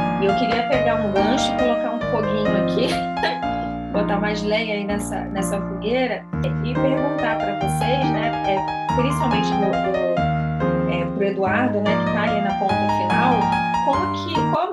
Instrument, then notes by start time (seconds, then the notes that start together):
grand piano
Already playing: G#1 F3 A#3 D4 F5 G#5
0.29 F5
0.51 F5
0.72 G1 D#5
1.16 G3 A#3 D#4 G5
1.37 F5
1.59 D#5
2.01 G#1 D5
2.23 C5
2.45 F3 C4 F4 D#5
2.92 F5
3.17 G#5
3.42 A#1 F5
3.94 F3 D#4 F4
4.89 A#1
5.37 F3 D4 F4
6.33 D#2
6.75 D#3 D#4 G4 C5
6.97 D5
7.18 D#5
7.30 G5
7.40 F5
7.61 D#2 G5
7.81 G#5
8.02 D#3 D#4 G4 G5
8.14 D#5
8.23 F5
8.33 G#5
8.44 G5
8.57 A#5
8.68 G#5
8.89 D#2 A#5
8.99 D6
9.10 C6
9.20 A#5
9.31 F3 C4 G#4 G#5
9.52 G5
9.62 D#5
9.73 F5
9.84 D5
9.94 D#5
10.17 D#2 F5
10.60 F3 C4 G#4 C5
11.46 G#2
11.86 F3 A#3 A#4 D5
12.06 D#5
12.27 F5
12.50 G5
12.69 G#2 G#5
12.89 A#5
13.10 F3 A#3 A#4 G#5
13.31 G5
13.41 A#5
13.52 G#5
13.74 A#5
13.93 G2 C6
14.35 D#3 A#3 A#4 A#5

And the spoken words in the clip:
E eu queria pegar um gancho e colocar um foguinho aqui, botar mais lenha aí nessa, nessa fogueira e perguntar para vocês, né, é, principalmente do, do é, para o Eduardo, né, que está ali na ponta final, como que, qual o